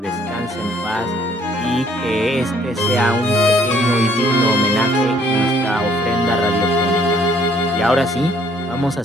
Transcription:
X:1
M:3/4
L:1/16
Q:1/4=124
K:Fm
V:1 name="Violin"
a2 f2 c'4 b4 | a4 e6 z2 | c'2 a2 e'4 d'4 | c'6 a2 g4 |
f12- | f12 |]
V:2 name="Violin"
A2 F2 c4 B4 | A4 E6 z2 | c2 A2 e4 d4 | c6 A2 G4 |
F12- | F12 |]
V:3 name="Viola"
F, A, F, A, F, A, F, A, F, A, F, A, | E C E C E C E C B, D B, D | A F A F A F A F G F G F | A F A F A F A F G =E G E |
A12- | A12 |]
V:4 name="Cello" clef=bass
F,,4 F,,4 F,,4 | F,,4 F,,4 F,,4 | A,,4 A,,4 B,,4 | C,4 C,4 C,4 |
F,,12- | F,,12 |]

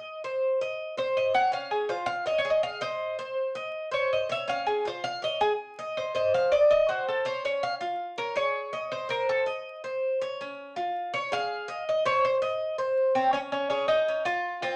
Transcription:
X:1
M:4/4
L:1/8
Q:1/4=163
K:Db
V:1 name="Cuban tres"
z4 z c e g | f A c f (3e d e f c- | c2 z3 d e =e | f A c f e A z2 |
c ^d f =d ^d ^F =A c | d f z2 B d3 | c B =A z4 z | z4 d f3 |
e d c z4 C | D D D E2 F2 F |]
V:2 name="Cuban tres"
e c2 e2 c2 d | D2 F2 d A2 e- | e c2 e2 c2 d | D2 F2 d A2 e- |
e c2 ^d2 c2 _d | D2 F2 d A2 e- | e c2 e2 c2 d | D2 F2 d A2 e- |
e c2 e2 c2 d | D2 A2 D F2 C |]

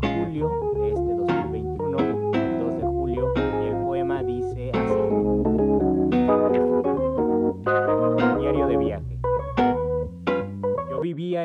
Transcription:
X:1
M:4/4
L:1/8
Q:"Swing" 1/4=174
K:Abdor
V:1 name="Tonewheel organ"
z2 B A A F3 | G2 B A A =E3 | F2 c A A F3 | G2 z2 [=CA=A=c] [_A,CE_A]2 [=A,EG=A] |
[A,DEA] [G,DEG]2 z [EAce] [CGAc]2 [DGAd] | [=C=c] [B,EGB]2 z [Gceg] [EBce]2 [FBcf] | [EAce] [DFAd]2 z2 c d c- | c2 z3 =B ^c _B |]
V:2 name="Hollow-body jazz guitar"
[A,DF] z6 [E,G,DF] | z3 [G,=C_F] z [G,C=E]3 | z3 [F,=CE]3 z2 | z3 [G,=A,=C]3 z2 |
z3 [G,CE]3 z2 | z6 z [F,CE] | z6 z [A,CGB] | z3 [=G,DF=B] z4 |]
V:3 name="Tonewheel organ" clef=bass
(3B,,, A,,, F,,, E,, E,, D,,2 F,,2 | E,,2 G,,2 A,,2 =E,,2 | D,,2 =C,,2 A,,,2 F,,,2 | G,,,2 B,,,2 A,,,2 =C,,2 |
D,,2 E,,2 G,,2 F,,2 | E,, E,, G,,2 A,,2 B,,2 | D,,2 E,,2 C,,2 (3D,, C,, A,,, | ^D,,2 F,,2 =G,,2 =E,,2 |]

